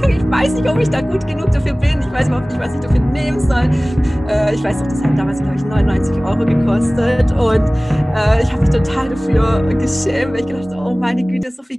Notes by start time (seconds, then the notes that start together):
Already playing: A#5
0.03 G#1 G#2 D#3 F#3 B3 D#4 G#4 D#5 B5, kick, closed hi-hat
0.07 D#4 G#4
0.40 closed hi-hat
0.57 A#1 F#3 B3 D#4
0.75 B1, snare, closed hi-hat
1.11 G#1 D#3 F#3 B3 D#4, closed hi-hat
1.47 G#1, kick, closed hi-hat
1.82 B1 D#3 F#3 B3 D#4, kick, closed hi-hat
2.18 G#1, snare, closed hi-hat
2.36 F#3 B3 D#4
2.53 F1 D#3 F#3 B3 D#4, closed hi-hat
2.88 C#2 C#3 F3 G#3 B3 C#4 F#4 C#5 F#5, kick, closed hi-hat
2.93 F#4 G#4
3.26 closed hi-hat
3.43 D#2 G#3 B3 F#4, kick
3.61 F2, snare, closed hi-hat
3.97 D#2 C#3 G#3 B3 D#4 F#4, kick, closed hi-hat
4.32 C#2 D#4, closed hi-hat
4.68 B1 C#3 G#3 B3 C#4 F#4, closed hi-hat
5.04 B1, snare, closed hi-hat
5.23 G#3 B3 F#4
5.39 C#2 C#3 F#3 G#3 B3 C#4 F#4 G#4, closed hi-hat
5.74 F#1 F#3 A#3 C#4 D#4 A#4 D#5 C#6, kick, closed hi-hat
5.79 A#4
6.12 closed hi-hat
6.29 G#1 C#4 D#4 A#4
6.47 A#1, snare, closed hi-hat
6.82 F#1 F#3 C#4 D#4 A#4, closed hi-hat
7.18 F#1, kick, closed hi-hat
7.53 A#1 F#3 C#4 D#4 A#4 D#5, kick, closed hi-hat
7.89 F#1 F#5, snare, closed hi-hat
8.07 C#4 D#4 A#4 G#5
8.25 F1 F#3 C#4 D#4 A#4, kick, closed hi-hat
8.56 F#3
8.61 F#1 F#3 C#4 D#4 A#4 D#5 F#5, kick, snare
8.68 D#4 A#4
8.74 A#4
9.27 F#3 C#4
9.33 F#1 F#3 C#4 D#4, kick, crash
9.38 D#4 A#4
9.45 A#4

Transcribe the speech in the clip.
ich weiß nicht, ob ich da gut genug dafür bin. Ich weiß überhaupt nicht, was ich dafür nehmen soll. Äh, ich weiß doch, das hat damals, glaube ich, 99 Euro gekostet. Und äh, ich habe mich total dafür geschämt, weil ich gedacht oh meine Güte, so viel